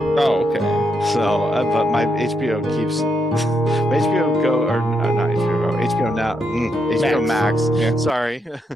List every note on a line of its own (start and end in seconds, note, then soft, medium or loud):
0.00 0.58 D#2 medium
0.00 0.58 D#3 soft
0.00 0.55 A#3 soft
0.00 0.24 C#4 soft
0.00 0.55 G#4 soft
0.25 0.55 C#4 soft
0.59 3.27 G#2 soft
0.59 1.25 D#3 soft
0.59 2.63 B3 soft
0.59 1.26 D#4 soft
0.59 0.93 G#4 soft
0.93 1.62 G#4 soft
1.27 1.93 D#3 soft
1.27 2.97 D#4 soft
1.62 3.28 G#4 soft
1.94 2.62 D#3 soft
2.63 3.99 D#3 soft
2.63 3.27 B3 soft
2.98 3.28 D#4 soft
3.31 3.99 A#2 medium
3.66 4.34 G#4 soft
4.00 4.68 D#3 soft
4.00 4.64 D#4 soft
4.34 5.02 F4 soft
4.68 6.04 A#2 medium
5.04 5.70 G#4 soft
5.36 6.00 F3 soft
5.36 6.00 D4 soft
5.72 6.00 G#4 soft
6.05 8.10 D#2 medium
6.41 7.06 F4 soft
6.72 8.06 D#3 soft
6.72 8.10 D#4 soft
7.06 8.10 F#4 soft
7.40 8.08 A#2 soft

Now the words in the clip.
Oh, okay. So, uh, but my HBO keeps my HBO Go or no, not HBO Go, HBO Now, mm, HBO Max. Yeah. Sorry,